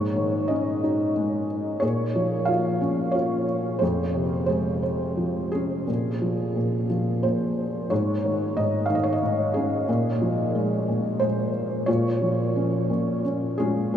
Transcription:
0.00 1.78 G#2 soft
0.00 0.80 G#4 soft
0.00 0.51 C#5 medium
0.16 1.45 D#3 soft
0.48 1.78 C#4 soft
0.48 1.11 D#5 medium
0.84 1.80 D#4 soft
1.16 1.80 G#3 soft
1.80 3.78 A#2 soft
1.80 2.77 G#4 soft
1.80 2.49 C#5 medium
2.15 3.45 F3 soft
2.45 3.13 F4 soft
2.45 3.16 F5 medium
2.81 3.79 C#4 soft
3.11 3.80 F4 soft
3.11 3.82 C#5 medium
3.79 5.84 F2 soft
3.79 4.48 G#4 soft
3.79 4.45 C5 medium
4.14 5.49 C3 soft
4.46 5.84 G#3 soft
4.46 5.50 G#4 soft
4.46 4.81 C5 medium
4.83 5.85 C5 soft
5.17 5.85 F3 soft
5.52 6.87 C#4 soft
5.52 6.86 G#4 medium
5.87 6.55 A#2 soft
6.22 6.88 F3 soft
6.56 7.23 A#2 soft
6.89 7.87 F3 soft
7.23 7.89 A#2 soft
7.23 7.86 C5 medium
7.90 8.55 G#2 soft
7.90 8.87 G#4 soft
7.90 8.59 C#5 medium
8.24 8.88 D#3 soft
8.57 9.22 G#2 soft
8.57 8.86 D#5 medium
8.86 8.96 F5 medium
8.90 9.85 D#3 soft
8.95 9.05 D#5 medium
9.04 9.13 C#5 medium
9.13 9.22 D#5 medium
9.23 9.86 G#2 soft
9.54 11.17 C#4 soft
9.54 11.25 G#4 medium
9.89 10.87 A#2 medium
10.22 11.51 F3 soft
10.55 11.20 G#3 soft
10.89 11.85 A#2 soft
11.20 11.86 G#3 soft
11.20 11.89 C5 medium
11.86 12.88 A#2 soft
11.86 13.21 F4 soft
11.86 13.20 C#5 medium
12.22 13.56 F3 soft
12.56 13.23 C#4 soft
12.90 13.91 A#2 soft
13.25 13.58 C#4 soft
13.58 13.97 G#3 soft
13.58 13.97 C#4 soft
13.58 13.97 F4 soft
13.58 13.97 G#4 medium

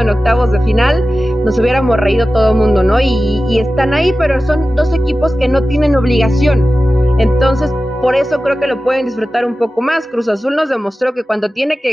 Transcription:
0.00 5.08 B1 medium
0.00 5.08 B2 medium
0.00 5.07 C#4 medium
0.00 5.09 F#4 medium
0.00 5.10 F#4 medium
0.00 5.09 B4 medium
5.09 9.51 B1 medium
5.09 9.50 B2 medium
5.09 9.50 C#4 medium
5.25 9.66 F#4 medium
5.46 9.87 B4 medium

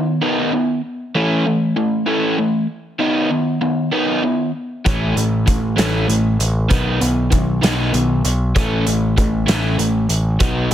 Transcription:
0.00 0.19 D#3 medium
0.00 0.19 B3 medium
0.21 0.51 D#3 medium
0.21 0.51 B3 medium
0.21 0.51 D#4 medium
0.53 0.81 D#3 medium
0.53 0.81 B3 medium
1.15 1.44 E3 medium
1.15 1.44 A3 medium
1.15 1.45 C#4 medium
1.45 1.73 E3 medium
1.45 1.74 A3 medium
1.76 2.04 E3 medium
1.76 2.04 A3 medium
2.06 2.36 E3 medium
2.06 2.36 A3 medium
2.06 2.37 C#4 medium
2.38 2.66 E3 medium
2.38 2.66 A3 medium
2.99 3.28 D#3 medium
2.99 3.29 B3 medium
2.99 3.29 D#4 medium
3.30 3.58 D#3 medium
3.30 3.58 B3 medium
3.61 3.89 D#3 medium
3.61 3.89 B3 medium
3.92 4.21 D#3 medium
3.92 4.21 B3 medium
3.92 4.22 D#4 medium
4.23 4.51 D#3 medium
4.23 4.51 B3 medium
4.85 5.15 A1 medium
4.85 5.14 E3 medium
4.85 5.14 A3 medium
4.85 5.14 C#4 medium
4.85 kick loud
4.85 closed hi-hat medium
5.16 5.45 A1 medium
5.16 5.43 E3 medium
5.16 5.44 A3 medium
5.16 closed hi-hat soft
5.46 5.77 A1 medium
5.46 5.74 E3 medium
5.46 5.75 A3 medium
5.46 kick medium
5.46 closed hi-hat medium
5.76 6.07 A1 medium
5.76 6.06 E3 medium
5.76 6.06 A3 medium
5.76 6.06 C#4 medium
5.76 snare medium
5.76 closed hi-hat medium
6.08 6.38 A1 medium
6.08 6.36 E3 medium
6.08 6.36 A3 medium
6.08 closed hi-hat medium
6.39 6.69 A1 medium
6.39 closed hi-hat medium
6.69 7.00 B1 medium
6.69 6.99 D#3 medium
6.69 6.99 B3 medium
6.69 7.00 D#4 medium
6.69 kick loud
6.69 closed hi-hat medium
7.01 7.30 B1 medium
7.01 7.28 D#3 medium
7.01 7.29 B3 medium
7.01 closed hi-hat medium
7.31 7.62 B1 medium
7.31 7.59 D#3 medium
7.31 7.59 B3 medium
7.31 kick medium
7.31 closed hi-hat medium
7.62 7.92 B1 medium
7.62 7.91 D#3 medium
7.62 7.92 B3 medium
7.62 7.92 D#4 medium
7.62 snare medium
7.62 closed hi-hat medium
7.94 8.23 B1 medium
7.94 8.21 D#3 medium
7.94 8.21 B3 medium
7.94 closed hi-hat medium
8.24 8.54 B1 medium
8.24 closed hi-hat medium
8.55 8.85 A1 medium
8.55 8.84 E3 medium
8.55 8.84 A3 medium
8.55 8.85 C#4 medium
8.55 kick loud
8.55 closed hi-hat medium
8.86 9.16 A1 medium
8.86 9.14 E3 soft
8.86 9.14 A3 medium
8.86 closed hi-hat medium
9.17 9.47 A1 medium
9.17 9.45 E3 medium
9.17 9.45 A3 medium
9.17 kick medium
9.17 closed hi-hat soft
9.46 9.77 A1 medium
9.46 9.76 E3 medium
9.46 9.76 A3 medium
9.46 9.77 C#4 medium
9.46 snare medium
9.46 closed hi-hat medium
9.78 10.08 A1 medium
9.78 10.06 E3 medium
9.78 10.06 A3 medium
9.78 closed hi-hat medium
10.09 10.38 A1 medium
10.09 closed hi-hat medium
10.39 10.70 B1 medium
10.39 10.69 F#3 medium
10.39 10.69 B3 medium
10.39 10.69 D#4 medium
10.39 kick loud
10.39 closed hi-hat medium

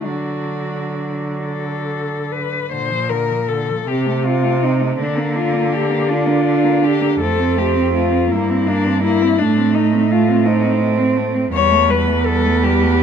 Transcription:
0.04 2.48 D3 soft
0.04 2.51 F#3 soft
0.04 1.43 D4 medium
0.04 2.07 F#4 soft
1.44 2.34 A4 medium
2.32 2.72 B4 medium
2.72 3.84 A#2 medium
2.72 2.91 D3 medium
2.72 3.11 C5 medium
2.90 3.11 F3 soft
3.09 3.30 D3 medium
3.09 3.50 A#4 medium
3.29 3.49 F3 soft
3.49 3.70 D3 soft
3.49 3.89 A4 medium
3.69 3.87 F3 soft
3.87 4.98 C3 medium
3.87 5.02 C4 medium
3.87 4.07 C4 medium
3.87 4.26 G4 medium
4.06 4.27 A3 medium
4.25 4.45 C4 medium
4.25 4.64 F4 medium
4.43 4.62 A3 medium
4.62 4.82 C4 soft
4.62 4.99 D#4 medium
4.81 4.99 A3 soft
4.99 7.17 D3 medium
4.99 6.11 A#3 medium
4.99 5.37 D4 medium
4.99 5.19 D4 medium
5.17 5.37 A#3 medium
5.35 5.55 D4 medium
5.35 5.74 F4 medium
5.53 5.71 A#3 medium
5.71 5.91 D4 medium
5.71 6.11 G4 medium
5.90 6.10 A#3 medium
6.08 6.27 D4 medium
6.08 7.22 D4 medium
6.08 6.85 F4 medium
6.26 6.45 A#3 soft
6.45 6.65 D4 medium
6.64 6.83 A#3 medium
6.82 7.02 D4 medium
6.82 7.20 G4 medium
7.01 7.18 A#3 medium
7.19 8.33 F2 medium
7.19 7.40 A3 medium
7.19 8.31 C4 medium
7.19 7.60 A4 medium
7.38 7.58 C4 medium
7.56 7.77 A3 medium
7.56 7.94 G4 medium
7.75 7.93 C4 medium
7.93 8.13 A3 medium
7.93 8.32 F4 medium
8.11 8.30 C4 medium
8.30 9.43 G2 medium
8.30 8.51 A#3 medium
8.30 9.41 A#3 medium
8.30 8.69 E4 medium
8.50 8.69 C4 medium
8.67 8.88 A#3 medium
8.67 9.03 D4 medium
8.86 9.04 C4 medium
9.04 9.23 A#3 medium
9.04 9.40 E4 loud
9.22 9.39 C4 medium
9.39 11.53 A2 medium
9.39 10.47 A3 medium
9.39 9.59 A3 medium
9.39 9.76 D4 medium
9.58 9.76 C4 medium
9.75 9.95 A3 medium
9.75 10.13 D#4 medium
9.93 10.10 C4 medium
10.10 10.30 A3 medium
10.10 10.48 F4 medium
10.28 10.47 C4 medium
10.45 10.65 A3 medium
10.45 11.51 C4 medium
10.45 10.82 D#4 medium
10.63 10.80 C4 medium
10.81 11.00 A3 medium
10.98 11.18 C4 medium
11.17 11.36 A3 medium
11.34 11.52 C4 medium
11.52 13.02 E2 medium
11.52 11.73 G3 medium
11.52 13.02 B3 medium
11.52 11.92 C#5 loud
11.71 11.90 A3 medium
11.89 12.09 G3 medium
11.89 12.27 B4 medium
12.07 12.25 A3 medium
12.26 12.47 G3 medium
12.26 12.66 A4 loud
12.45 12.65 A3 medium
12.63 12.84 G3 medium
12.63 13.02 G4 medium
12.83 13.00 A3 medium

